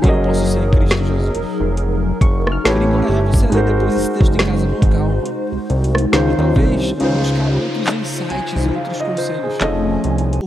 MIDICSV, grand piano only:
0, 0, Header, 1, 2, 480
1, 0, Start_track
1, 0, Key_signature, -5, "major"
1, 0, Tempo, 869565
1, 22, Time_signature, 4, 2, 24, 8
1, 5748, End_track
2, 0, Start_track
2, 0, Title_t, "Grand piano"
2, 0, Program_c, 0, 0
2, 0, Control_c, 0, 64, 127
2, 10, Note_on_c, 0, 54, 82
2, 20, Note_on_c, 0, 61, 70
2, 28, Note_on_c, 0, 68, 72
2, 29, Control_c, 0, 64, 0
2, 38, Note_on_c, 0, 70, 70
2, 48, Note_on_c, 0, 75, 82
2, 120, Control_c, 0, 64, 127
2, 1434, Note_off_c, 0, 54, 0
2, 1439, Note_off_c, 0, 61, 0
2, 1443, Note_off_c, 0, 68, 0
2, 1448, Note_off_c, 0, 70, 0
2, 1453, Note_off_c, 0, 75, 0
2, 1458, Note_on_c, 0, 57, 70
2, 1462, Note_on_c, 0, 64, 68
2, 1467, Note_on_c, 0, 67, 67
2, 1470, Control_c, 0, 64, 0
2, 1472, Note_on_c, 0, 71, 66
2, 1475, Note_on_c, 0, 73, 80
2, 1582, Control_c, 0, 64, 127
2, 1930, Note_on_c, 0, 56, 74
2, 1940, Note_off_c, 0, 57, 0
2, 1940, Note_on_c, 0, 63, 72
2, 1942, Note_off_c, 0, 64, 0
2, 1944, Note_off_c, 0, 67, 0
2, 1947, Note_off_c, 0, 71, 0
2, 1949, Note_off_c, 0, 73, 0
2, 1949, Note_on_c, 0, 66, 72
2, 1950, Control_c, 0, 64, 0
2, 1959, Note_on_c, 0, 70, 74
2, 1969, Note_on_c, 0, 72, 88
2, 2060, Control_c, 0, 64, 127
2, 3354, Note_off_c, 0, 56, 0
2, 3359, Note_off_c, 0, 63, 0
2, 3364, Note_off_c, 0, 66, 0
2, 3368, Note_off_c, 0, 70, 0
2, 3373, Note_off_c, 0, 72, 0
2, 3380, Note_on_c, 0, 51, 74
2, 3384, Note_on_c, 0, 61, 69
2, 3388, Control_c, 0, 64, 0
2, 3389, Note_on_c, 0, 63, 66
2, 3393, Note_on_c, 0, 65, 69
2, 3399, Note_on_c, 0, 72, 82
2, 3491, Control_c, 0, 64, 127
2, 3848, Note_on_c, 0, 49, 70
2, 3850, Note_off_c, 0, 61, 0
2, 3858, Note_on_c, 0, 61, 62
2, 3859, Note_off_c, 0, 63, 0
2, 3861, Note_off_c, 0, 51, 0
2, 3867, Note_on_c, 0, 63, 68
2, 3868, Note_off_c, 0, 65, 0
2, 3869, Control_c, 0, 64, 0
2, 3870, Note_off_c, 0, 72, 0
2, 3877, Note_on_c, 0, 65, 67
2, 3885, Note_on_c, 0, 72, 82
2, 3972, Control_c, 0, 64, 127
2, 4580, Note_off_c, 0, 72, 0
2, 4587, Note_on_c, 0, 80, 59
2, 4813, Note_off_c, 0, 80, 0
2, 4829, Note_on_c, 0, 77, 61
2, 4958, Note_off_c, 0, 77, 0
2, 4968, Note_on_c, 0, 75, 67
2, 5060, Note_off_c, 0, 75, 0
2, 5067, Note_on_c, 0, 72, 65
2, 5197, Note_off_c, 0, 72, 0
2, 5207, Note_on_c, 0, 68, 60
2, 5273, Note_off_c, 0, 49, 0
2, 5278, Note_off_c, 0, 61, 0
2, 5283, Note_off_c, 0, 63, 0
2, 5287, Note_off_c, 0, 65, 0
2, 5299, Note_on_c, 0, 53, 68
2, 5300, Note_off_c, 0, 68, 0
2, 5305, Note_on_c, 0, 61, 64
2, 5308, Control_c, 0, 64, 0
2, 5308, Note_on_c, 0, 68, 62
2, 5313, Note_on_c, 0, 69, 64
2, 5317, Note_on_c, 0, 75, 79
2, 5411, Control_c, 0, 64, 127
2, 5748, Note_off_c, 0, 53, 0
2, 5748, Note_off_c, 0, 61, 0
2, 5748, Note_off_c, 0, 68, 0
2, 5748, Note_off_c, 0, 69, 0
2, 5748, Note_off_c, 0, 75, 0
2, 5748, End_track
0, 0, End_of_file